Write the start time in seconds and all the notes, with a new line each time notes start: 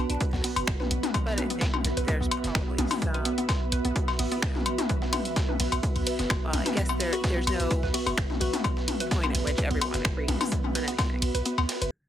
Already playing: B3 F#4 B4 D5
0.02 E5
0.10 B1 D4, closed hi-hat
0.20 B4, kick, closed hi-hat
0.33 D2 B3, snare
0.44 B3, closed hi-hat, open hi-hat
0.56 F#1, closed hi-hat, cowbell
0.67 F#1, finger snap, kick, snare, closed hi-hat
0.80 B4, snare, high tom
0.91 B1 B3, closed hi-hat
1.03 B3, snare, closed hi-hat, high tom
1.14 kick, closed hi-hat, cowbell
1.27 snare
1.38 B4, closed hi-hat, high tom
1.50 B3, closed hi-hat
1.61 B3, kick, snare, closed hi-hat
1.74 high tom, cowbell
1.84 B1, snare, closed hi-hat
1.97 B1 B4, closed hi-hat
2.08 B3, kick, closed hi-hat
2.20 D2 B3
2.31 closed hi-hat, cowbell
2.44 F#1, snare, closed hi-hat
2.55 F#1 B4, finger snap, kick, snare, closed hi-hat
2.68 B3
2.78 B1 B3, closed hi-hat, mid tom
2.91 snare, closed hi-hat, high tom, cowbell
3.02 kick, closed hi-hat
3.14 B4, closed hi-hat
3.25 B3, closed hi-hat
3.38 B3, closed hi-hat
3.49 kick, snare, closed hi-hat, cowbell
3.72 B1 B4, closed hi-hat
3.85 B1 B3, closed hi-hat
3.96 B3, kick, closed hi-hat
4.08 snare, cowbell
4.19 A1 B3, closed hi-hat, open hi-hat
4.32 B3, closed hi-hat
4.42 finger snap, kick, snare, closed hi-hat
4.55 F#4, snare, high tom
4.66 closed hi-hat, cowbell
4.78 F#4, snare, closed hi-hat, high tom
4.89 B4, kick, closed hi-hat
5.02 B3, snare
5.13 B3, closed hi-hat, high tom, ride, cowbell
5.25 closed hi-hat
5.36 kick, snare, closed hi-hat
5.49 B4, high tom
5.60 B1 B3, snare, closed hi-hat, ride
5.72 B1 B3, closed hi-hat, cowbell
5.83 kick, closed hi-hat
5.96 D2, ride
6.07 B4, closed hi-hat, ride
6.19 F#1 B3, snare, closed hi-hat
6.30 F#1 B3, finger snap, kick, snare, closed hi-hat, cowbell
6.53 B1, closed hi-hat, mid tom, ride
6.66 B4, snare, closed hi-hat, high tom
6.77 B3, kick, closed hi-hat
6.89 B3, cowbell
7.00 closed hi-hat, ride
7.13 F#4, closed hi-hat
7.24 B4, kick, snare, closed hi-hat
7.36 B3
7.47 B1 B3, closed hi-hat, ride, cowbell
7.60 B1, closed hi-hat
7.71 kick, closed hi-hat
7.83 D2 B4, snare
7.94 B3 F#4, closed hi-hat, open hi-hat, ride
8.06 F#1 B3 F#4, closed hi-hat, cowbell
8.17 F#1, finger snap, kick, snare, closed hi-hat, ride
8.30 snare, high tom
8.40 B1 F#4 B4, closed hi-hat, ride
8.53 B3, snare, closed hi-hat, high tom
8.64 B3, kick, closed hi-hat, cowbell
8.77 snare
8.88 closed hi-hat, high tom, ride
9.00 B4, closed hi-hat
9.11 B3, kick, snare, closed hi-hat
9.24 B3, high tom, cowbell
9.35 B1, snare, closed hi-hat, ride
9.47 B1, closed hi-hat
9.58 B4, kick, closed hi-hat
9.71 D2 B3, ride
9.81 B3, closed hi-hat, ride, cowbell
9.94 F#1, snare, closed hi-hat
10.05 F#1, finger snap, kick, snare, closed hi-hat
10.17 B4
10.28 B1 B3, closed hi-hat, mid tom, ride
10.41 B3, snare, closed hi-hat, high tom, cowbell
10.52 kick, closed hi-hat
10.64 mid tom
10.75 B4, closed hi-hat, ride
10.88 B3, closed hi-hat
10.98 B3, kick, snare, closed hi-hat, cowbell
11.22 B1, closed hi-hat, ride
11.35 B1 B4, closed hi-hat
11.45 B3, closed hi-hat
11.58 D2 B3, snare, cowbell
11.69 snare, closed hi-hat, ride
11.81 F#1 B4, closed hi-hat